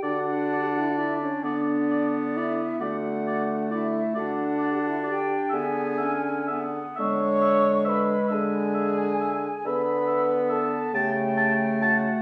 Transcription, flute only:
0.04 F#5
0.99 E5
1.23 C#5
1.47 D5
2.37 E5
2.82 F#5
3.73 E5
4.19 F#5
5.09 G5
5.54 G#5
6.99 C#6
7.89 B5
8.32 G#5
9.66 B5
10.51 A5
10.94 G5
11.82 F#5

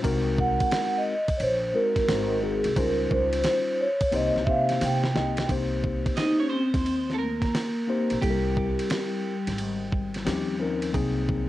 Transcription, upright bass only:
0.04 C2
1.40 A#1
2.08 G#1
2.66 C2
2.76 C#2
3.11 C#2
4.13 C2
4.35 C2
4.47 C3
4.82 C3
5.16 C2
5.49 C2
6.74 D#2
8.11 A#1
8.23 C2
9.47 G#1
10.27 D#2
10.94 C2

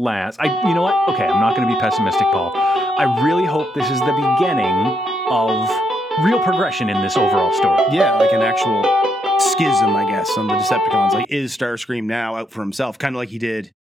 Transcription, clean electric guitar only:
0.45 F#4
0.65 A4
0.87 G4
1.08 F#4
1.29 G4
1.50 F#4
1.71 F#4
1.92 A4
2.13 G4
2.34 B4
2.55 G4
2.76 F#4
2.97 G4
3.17 A4
3.59 B4
3.80 F#4
4.02 A4
4.22 G4
4.43 F#4
4.64 A4
4.85 F#4
5.07 F#4
5.27 A4
5.48 F#4
5.70 A4
5.90 B4
6.11 A4
6.32 F#4
6.53 F#4
6.95 F#4
7.16 F#4
7.37 A4
7.58 G4
7.79 F#4
7.99 G4
8.20 F#4
8.41 F#4
8.61 A4
8.83 G4
9.04 B4
9.24 G4
9.46 F#4
9.66 G4
9.87 A4
10.29 B4
10.49 F#4
10.70 A4
10.91 G4
11.12 F#4

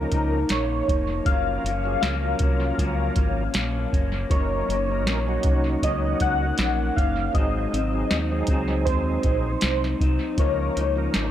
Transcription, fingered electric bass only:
0.12 C#2
0.50 A#1
0.89 F1
1.26 F#1
1.64 F#1
2.03 C#2
2.40 C2
2.79 C#2
3.16 G#1
3.55 A#1
3.93 F#1
4.31 F#1
4.68 F#1
5.06 A#1
5.45 C2
5.83 C#2
6.21 C#2
6.59 A#1
6.97 F#1
7.35 G#1
7.73 G#1
8.11 D#2
8.48 C#2
8.86 D#2
9.25 A#1
9.63 C2
10.01 C2
10.38 C#2
10.77 C#2
11.15 G#1

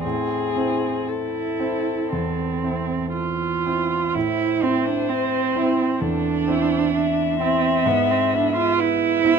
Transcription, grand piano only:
0.05 A2
0.56 C4 E4 C5
1.60 C4 E4 C5
2.12 E2
2.64 C4 E4 C5
3.66 C4 E4 C5
4.16 A2
4.63 C4 E4 E5
5.56 C4 E4 E5
6.01 E2
6.48 C4 E4 E5
7.41 C4 E4 E5
7.86 G#2
8.33 B3 E4 E5
9.25 B3 E4 E5

